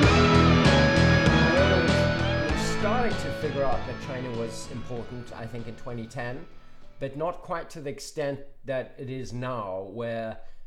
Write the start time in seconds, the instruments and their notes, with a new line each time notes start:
Already playing: ambient pad E3 E4 B4
0.02 picked electric bass E1, clean electric guitar E2 B2 E3 G#3 D4 E4 G#4, distorted electric guitar E2 B2 E3, ambient pad E5, lead electric guitar E5, kick, crash
0.32 picked electric bass E1, distorted electric guitar B2 E3, crash
0.53 lead electric guitar D5
0.63 picked electric bass D2, distorted electric guitar E2 B2 E3, clean electric guitar E3 G#3 D4 C#5, lead electric guitar G#5, snare, crash
0.67 clean electric guitar E4
0.94 picked electric bass E1, distorted electric guitar B2 E3, snare, crash
1.25 picked electric bass D2, clean electric guitar E2 B2 E3 G#3 D4 E4 B4, lead electric guitar G#5, kick, crash
1.56 picked electric bass E1, clean electric guitar E3 G#3 D4 E4, lead electric guitar F#5, crash
1.86 picked electric bass E1, distorted electric guitar E2 B2 E3, clean electric guitar E3 G#3 D4 E4 D5, snare, crash
2.17 picked electric bass E1, distorted electric guitar B2 E3, lead electric guitar G#5, crash
2.47 picked electric bass A1, distorted electric guitar A2 E3 A3, clean electric guitar A2 E3 C#4 A4, ambient pad A3 C#5, kick, crash
2.52 clean electric guitar E4, lead electric guitar A5
2.78 picked electric bass A1, distorted electric guitar E3 A3, crash
2.83 lead electric guitar F#5
3.09 picked electric bass F#1, distorted electric guitar A2 E3 A3, clean electric guitar E3 C#4 C#5, snare, crash
3.14 clean electric guitar E4
3.40 picked electric bass A1, distorted electric guitar E3 A3, snare, crash
3.44 lead electric guitar G#5
3.72 picked electric bass F#1, clean electric guitar A2 E3 C#4 E4 A4, lead electric guitar A5, kick, crash
4.03 picked electric bass A1, clean electric guitar C#4 E4, lead electric guitar B4, crash
4.33 picked electric bass A1, distorted electric guitar A2 E3 A3, clean electric guitar E3 C#4 C#5, snare, crash
4.37 clean electric guitar E4
4.63 picked electric bass D#2, distorted electric guitar E3 A3, lead electric guitar C#5, snare, crash
4.94 picked electric bass E1, distorted electric guitar E2 B2 E3, clean electric guitar E2 B2 E3 G#3 D4 E4 G#4, ambient pad E3 D4 G#4 E5, lead electric guitar F#5, kick, crash
5.27 picked electric bass E1, distorted electric guitar B2 E3, crash
5.57 picked electric bass D2, distorted electric guitar E2 B2 E3, clean electric guitar E3 G#3 D4 E4 C#5, snare, crash
5.88 picked electric bass E1, distorted electric guitar B2 E3, crash
6.19 picked electric bass D2, clean electric guitar E2 B2 E3 G#3 D4 E4 B4, lead electric guitar E5, kick, crash
6.51 picked electric bass E1, clean electric guitar E3 G#3 D4 E4, crash
6.80 picked electric bass E1, distorted electric guitar E2 B2 E3, clean electric guitar E3 G#3 D5, snare, crash
6.84 clean electric guitar D4 E4
7.13 picked electric bass E1, distorted electric guitar B2 E3, crash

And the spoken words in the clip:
uh, the world was starting to figure out that China was important, I think, in 2010, but not quite to the extent that it is now, where